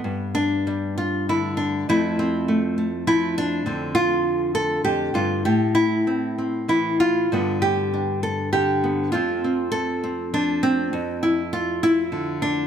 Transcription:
nylon-string guitar
Already playing: B3
0.04 G2
0.35 D4
0.67 G3
0.98 F4
1.29 D3 E4
1.57 D4
1.89 F2 F3 A3 C4 E4
2.19 C4
2.48 A3
2.78 A3
3.07 F3 E4
3.38 D4
3.66 F2 D3 C4
3.95 F4
4.55 A4
4.85 F2 G4
5.14 G2 F4
5.45 A2 G4
5.75 E4
6.07 C4
6.38 C4
6.68 E3 E4
7.00 F4
7.32 G2 D3 B3 D4
7.62 G4
7.94 D4
8.23 A4
8.53 D3 G4
8.84 B3
9.12 F2 F3 C4 F4
9.44 C4
9.72 A4
10.04 C4
10.34 F3 D4
10.63 C4
10.93 F2
11.23 E4
11.53 F4
11.83 E4
12.12 D3
12.42 D4

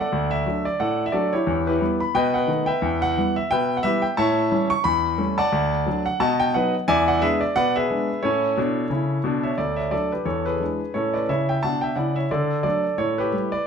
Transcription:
grand piano
0.00 A4 D5 F#5
0.12 D2
0.31 E5
0.46 F#3 A3 D4
0.65 D5
0.80 A2 A4 D5 F#5
1.06 E5
1.12 F#3 A3 D4 F#4 A4 D5
1.33 E4 G4 C#5
1.47 E2
1.67 E4 G4 B4
1.80 E3 G3 B3
2.00 B5
2.15 B2 B4 D#5 G5
2.34 B4 D#5 F#5
2.47 D#3 A3 B3
2.66 B4 E5 G5
2.82 E2
3.02 F#5
3.17 E3 G3 B3
3.36 E5
3.51 B2 B4 E5 G5
3.77 F#5
3.83 E3 G3 B3 G4 B4 E5
4.02 G5
4.17 A2 C#5 E5 A5
4.51 E3 G3 C#4
4.70 C#6
4.84 E2 B5
5.18 G3 A3 C#4
5.38 D5 F#5 A5
5.52 D2
5.86 F#3 A3 D4
6.06 F#5
6.20 B2 D#5 F#5 A5
6.40 G5
6.54 F#3 B3 D#4 B4 D#5 F#5
6.88 E2 D5 E5 G#5
7.08 F#5
7.21 G#3 B3 D4 G#4 B4 E5
7.41 D5
7.56 B2 B4 D5 F#5
7.76 G#4 B4 E5
7.90 G#3 B3 D4
8.23 A2 C#4 E4 A4 C#5
8.57 B2 D4
8.90 C#3 E4
9.24 B2 D4
9.43 C#5 E5
9.58 D2 A4 D5
9.76 C#5 E5
9.91 F#3 A3 D4 A4 D5
10.12 G4 B4
10.25 E2 A4 C#5
10.46 G#4 B4
10.60 E3 G#3 D4
10.94 A2 C#4 A4 C#5
11.13 B4 D5
11.29 C#3 E4 C#5 E5
11.49 E5 G5
11.63 B2 D4 F#5 A5
11.81 E5 G5
11.96 C#3 E4 D5 F#5
12.16 C#5 E5
12.31 D3 A4 D5
12.63 F#3 A3 D4 A4 D5
12.98 A2 A4 C#5
13.18 G4 B4
13.32 G3 A3 E4
13.52 B4 D5

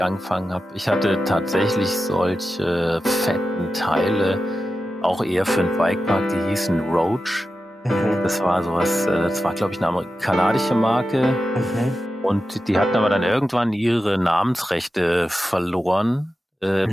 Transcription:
grand piano
Already playing: G3 C4 D4 E4 B4
0.91 G3 C4 D4 E4 B4
1.53 A3 C4 G4 A#4
1.60 B4
3.05 A3 C4 G4 B4
3.95 A3 C4 G4 B4
5.47 A3 C4 G4 B4
6.07 G3 D4 E4 B4
7.89 G3 D4 E4 B4
8.80 G3 D4 E4 B4
10.32 G3 D4 E4 A4
11.23 A3 C4 G4 B4
12.75 A3 C4 G4 A4
12.82 B4

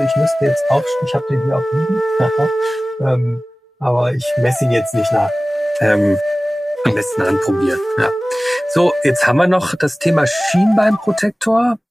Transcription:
xiao
Already playing: E5
0.46 D5
0.83 B4
1.19 A4
4.22 D5
4.46 G5
4.57 E5
4.93 E5
5.29 D5
6.77 B4
7.13 A4
7.50 G4
7.83 A4
8.21 B4
8.58 D5
10.02 D5
10.33 E5
10.41 G5
10.50 E5
10.56 G5
10.67 E5
10.72 G5
10.83 E5
10.92 D6
10.98 A5 B5
11.03 E5 G5

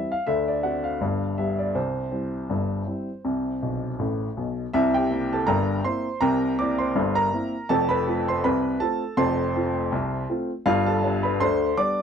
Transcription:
upright piano
Already playing: G3 C4 E4 E5
0.12 F5
0.27 D2 D3 E5
0.48 D5
0.63 A3 C4 F#4 F#5
0.84 F5
1.01 G1 G2
1.38 G3 B3 G4 E5
1.59 D5
1.75 C2 C3 C5
2.12 G3 C4 E4
2.50 G1 G2
2.87 G3 C4 E4
3.25 C2 C3
3.62 B1 B2
3.99 A1 A2
4.37 B1 B2
4.73 C2 C3 E4 E5
4.94 G4 G5
5.11 A#3 C4 E4
5.33 A4 A5
5.47 G1 G2 A#4 G5 A#5
5.85 A#3 C4 E4 C5 C6
6.21 C2 C3 A#4 G5 A#5
6.59 A#3 C4 E4 D5 D6
6.78 C5 C6
6.95 G1 G2
7.15 A#4 A#5
7.33 A#3 C4 E4
7.69 F1 F2 A4 A5
7.89 B4 B5
8.07 A3 C4 F4
8.28 C5 C6
8.44 C2 C3 B4 B5
8.80 A3 C4 F4 A4 A5
9.17 F1 F2 C5 A5 C6
9.56 A3 C4 F4
9.92 C2 C3
10.30 A3 C4 F4
10.66 G1 G2 F4 F5
10.86 A4 A5
11.04 G3 B3 D4
11.23 B4 B5
11.40 D2 D3 C5 C6
11.77 G3 B3 D4 D5 D6

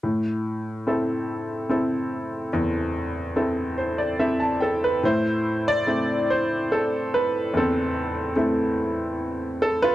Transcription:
upright piano
0.03 A2
0.87 C4 E4 A4
1.69 C4 E4 A4
2.53 E2
3.36 C4 E4 A4
3.78 C5
3.98 D5
4.19 C4 E4 A4 E5
4.40 A5
4.60 A4 G5
4.84 B4
5.03 A2 E4 C5
5.68 D5
5.87 A3 C4 E4
6.30 C5
6.72 A4
7.14 B4
7.54 E2 A4
7.58 C4
8.36 A3 C4 E4
9.62 A4
9.82 F4 B4

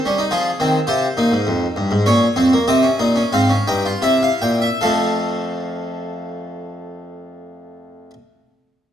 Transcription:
harpsichord
Already playing: C5
0.05 G3 C#4
0.18 D#4
0.31 F3 F4 G#4
0.60 D#3 C4
0.87 C3 F4 C5
1.17 A#2 D#4
1.32 G#2
1.47 F2
1.76 G2
1.91 G#2
2.06 A#2 C#4 C#5
2.36 F2 C4
2.53 A#3
2.68 C3 C4 D#5
2.83 C#4
2.99 A#2 D#4
3.16 C#4
3.33 G#2 C4 F5
3.50 C#4
3.67 G2 D#4 G5
3.85 F4
4.02 C3 E4 E5
4.23 F5
4.42 A#2 G5
4.62 E5
4.81 F2 F3 A3 A4 F5

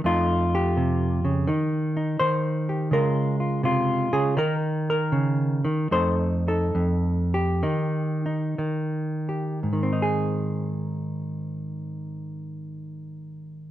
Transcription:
hollow-body jazz guitar
0.04 F2 A3 D#4 F4
0.55 G4
0.77 C3
1.25 C#3
1.47 D#3 D#4
1.97 D#4
2.19 D#3 C5
2.69 G4
2.91 C#3 G#3 F4 A#4
3.40 F4
3.63 C3 F4
4.13 C#3 G#4
4.37 D#3 D#4 A#4
4.90 A#4
5.12 C#3
5.65 D#3
5.91 F2 A3 D#4 A4 C5
6.48 D#4 A4
6.75 F2
7.34 G4
7.63 D#3 D#4
8.26 D#4
8.58 D#3
9.29 G4
9.63 G#2
9.73 D#3
9.83 C4
9.93 D#4
10.02 G#4

